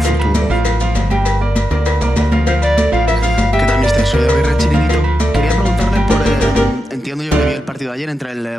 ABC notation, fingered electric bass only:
X:1
M:4/4
L:1/8
Q:1/4=198
K:Dm
V:1 name="Fingered electric bass" clef=bass
D,,3 A,,,3 G,,,2- | G,,,3 D,,2 C,, D,,2- | D,,3 A,,,3 G,,,2- | G,,,3 D,,2 C,, D,,2- |
D,,3 A,,,3 G,,,2 | G,,, G,,, G,,, G,,, z4 | D,, z6 z |]